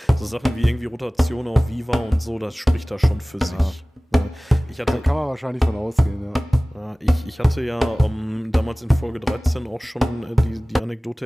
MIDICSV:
0, 0, Header, 1, 2, 480
1, 0, Start_track
1, 0, Tempo, 367422
1, 119, Time_signature, 4, 2, 24, 8
1, 14116, End_track
2, 0, Start_track
2, 0, Title_t, "Cajon"
2, 119, Note_on_c, 9, 36, 83
2, 250, Note_off_c, 9, 36, 0
2, 360, Note_on_c, 9, 38, 25
2, 490, Note_off_c, 9, 38, 0
2, 591, Note_on_c, 9, 38, 90
2, 722, Note_off_c, 9, 38, 0
2, 832, Note_on_c, 9, 36, 70
2, 963, Note_off_c, 9, 36, 0
2, 1323, Note_on_c, 9, 38, 27
2, 1453, Note_off_c, 9, 38, 0
2, 1557, Note_on_c, 9, 36, 56
2, 1557, Note_on_c, 9, 38, 80
2, 1688, Note_off_c, 9, 36, 0
2, 1688, Note_off_c, 9, 38, 0
2, 2039, Note_on_c, 9, 36, 78
2, 2169, Note_off_c, 9, 36, 0
2, 2288, Note_on_c, 9, 38, 24
2, 2418, Note_off_c, 9, 38, 0
2, 2524, Note_on_c, 9, 38, 87
2, 2655, Note_off_c, 9, 38, 0
2, 2770, Note_on_c, 9, 36, 62
2, 2770, Note_on_c, 9, 38, 25
2, 2900, Note_off_c, 9, 36, 0
2, 2900, Note_off_c, 9, 38, 0
2, 3253, Note_on_c, 9, 38, 25
2, 3384, Note_off_c, 9, 38, 0
2, 3491, Note_on_c, 9, 36, 61
2, 3491, Note_on_c, 9, 38, 74
2, 3621, Note_off_c, 9, 36, 0
2, 3621, Note_off_c, 9, 38, 0
2, 3964, Note_on_c, 9, 36, 84
2, 4095, Note_off_c, 9, 36, 0
2, 4457, Note_on_c, 9, 38, 83
2, 4587, Note_off_c, 9, 38, 0
2, 4698, Note_on_c, 9, 36, 68
2, 4698, Note_on_c, 9, 38, 27
2, 4829, Note_off_c, 9, 36, 0
2, 4829, Note_off_c, 9, 38, 0
2, 5177, Note_on_c, 9, 38, 23
2, 5308, Note_off_c, 9, 38, 0
2, 5409, Note_on_c, 9, 36, 57
2, 5409, Note_on_c, 9, 38, 83
2, 5540, Note_off_c, 9, 36, 0
2, 5540, Note_off_c, 9, 38, 0
2, 5895, Note_on_c, 9, 36, 83
2, 6025, Note_off_c, 9, 36, 0
2, 6135, Note_on_c, 9, 38, 23
2, 6265, Note_off_c, 9, 38, 0
2, 6371, Note_on_c, 9, 38, 88
2, 6502, Note_off_c, 9, 38, 0
2, 6611, Note_on_c, 9, 36, 68
2, 6611, Note_on_c, 9, 38, 27
2, 6742, Note_off_c, 9, 36, 0
2, 6742, Note_off_c, 9, 38, 0
2, 7337, Note_on_c, 9, 36, 58
2, 7337, Note_on_c, 9, 38, 74
2, 7468, Note_off_c, 9, 36, 0
2, 7468, Note_off_c, 9, 38, 0
2, 7820, Note_on_c, 9, 36, 83
2, 7951, Note_off_c, 9, 36, 0
2, 8300, Note_on_c, 9, 38, 84
2, 8430, Note_off_c, 9, 38, 0
2, 8534, Note_on_c, 9, 36, 70
2, 8664, Note_off_c, 9, 36, 0
2, 9251, Note_on_c, 9, 36, 60
2, 9251, Note_on_c, 9, 38, 78
2, 9382, Note_off_c, 9, 36, 0
2, 9382, Note_off_c, 9, 38, 0
2, 9725, Note_on_c, 9, 36, 81
2, 9856, Note_off_c, 9, 36, 0
2, 10208, Note_on_c, 9, 38, 89
2, 10339, Note_off_c, 9, 38, 0
2, 10448, Note_on_c, 9, 36, 70
2, 10578, Note_off_c, 9, 36, 0
2, 10921, Note_on_c, 9, 38, 25
2, 11051, Note_off_c, 9, 38, 0
2, 11160, Note_on_c, 9, 36, 56
2, 11160, Note_on_c, 9, 38, 78
2, 11290, Note_off_c, 9, 36, 0
2, 11290, Note_off_c, 9, 38, 0
2, 11631, Note_on_c, 9, 36, 92
2, 11762, Note_off_c, 9, 36, 0
2, 11886, Note_on_c, 9, 38, 23
2, 12017, Note_off_c, 9, 38, 0
2, 12114, Note_on_c, 9, 38, 84
2, 12245, Note_off_c, 9, 38, 0
2, 12357, Note_on_c, 9, 36, 67
2, 12357, Note_on_c, 9, 38, 26
2, 12488, Note_off_c, 9, 36, 0
2, 12488, Note_off_c, 9, 38, 0
2, 12845, Note_on_c, 9, 38, 25
2, 12976, Note_off_c, 9, 38, 0
2, 13082, Note_on_c, 9, 38, 84
2, 13212, Note_off_c, 9, 38, 0
2, 13560, Note_on_c, 9, 36, 76
2, 13690, Note_off_c, 9, 36, 0
2, 13802, Note_on_c, 9, 38, 24
2, 13932, Note_off_c, 9, 38, 0
2, 14047, Note_on_c, 9, 38, 96
2, 14116, Note_off_c, 9, 38, 0
2, 14116, End_track
0, 0, End_of_file